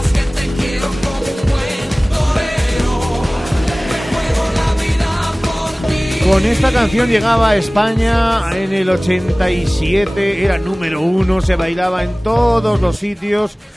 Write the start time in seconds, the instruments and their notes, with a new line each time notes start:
Already playing: upright bass F#1, tine electric piano F#3 C#4 E4 G#4 B4, felt piano B4
0.05 kick, closed hi-hat
0.40 tine electric piano F#3 C#4 E4
0.45 tine electric piano B3 G#4, closed hi-hat
0.83 cross-stick, closed hi-hat
1.21 felt piano A#4, closed hi-hat
1.43 upright bass G#1, kick
1.60 felt piano B4, closed hi-hat
1.98 upright bass F#1, kick, closed hi-hat
2.20 kick
2.36 felt piano D#5, cross-stick, closed hi-hat
2.58 kick
2.71 upright bass E1, tine electric piano E3 B3 D#4
2.76 tine electric piano F#4 G#4, felt piano B4, closed hi-hat
3.14 closed hi-hat
3.49 tine electric piano E3 B3 D#4, kick
3.53 tine electric piano F#4 G#4, closed hi-hat
3.91 cross-stick, closed hi-hat
4.29 felt piano A#4, kick, closed hi-hat
4.51 upright bass F#1
4.67 felt piano G#4, kick, closed hi-hat
4.89 kick
5.05 upright bass F#1, closed hi-hat
5.44 cross-stick, closed hi-hat
5.66 upright bass E1
5.79 upright bass C2, tine electric piano E3 B3 D#4
5.84 tine electric piano F#4 G#4, felt piano D#5, closed hi-hat
6.17 upright bass C#2, tine electric piano C#3 C#4 D#4, kick
6.22 tine electric piano E4 B4, felt piano C#5, closed hi-hat
6.55 tine electric piano C#3 C#4 D#4
6.59 tine electric piano E4 A#4, kick, closed hi-hat
6.98 upright bass B1, cross-stick, closed hi-hat
7.37 felt piano A#4, kick, closed hi-hat
7.59 felt piano G#4
7.75 closed hi-hat
7.96 kick
8.13 upright bass B1, felt piano B4, kick, closed hi-hat
8.52 cross-stick, closed hi-hat
8.86 tine electric piano F#3 C#4 E4
8.90 upright bass F#1, tine electric piano G#4 A#4, felt piano B4, closed hi-hat
8.98 tine electric piano B4
9.24 felt piano A4
9.28 upright bass F#1, felt piano A#4, kick, closed hi-hat
9.63 tine electric piano F#3 C#4 E4, kick
9.68 tine electric piano G#4 C5, closed hi-hat
9.77 tine electric piano C#5
10.06 upright bass B1, cross-stick, closed hi-hat
10.39 felt piano G4
10.44 felt piano G#4, kick, closed hi-hat
10.83 closed hi-hat
11.21 upright bass F#1, kick, closed hi-hat
11.43 kick
11.59 cross-stick, closed hi-hat
11.98 upright bass A1, felt piano D#5, closed hi-hat
12.32 tine electric piano A#2 A#3 D4
12.36 upright bass A#1, tine electric piano G#4 B4, felt piano D5, kick, closed hi-hat
12.71 tine electric piano A#2 A#3 D4, kick
12.76 tine electric piano G#4 A#4, closed hi-hat
12.84 tine electric piano B4